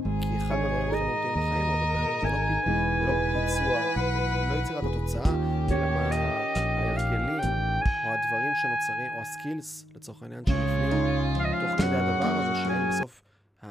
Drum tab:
CC |------|------|------|x-----|
RD |------|------|------|------|
HH |------|------|xxxxxx|------|
SD |------|------|---r--|------|
BD |------|------|oo----|o-----|

CC |x-----|
RD |-xxxxx|
HH |------|
SD |---o--|
BD |o-----|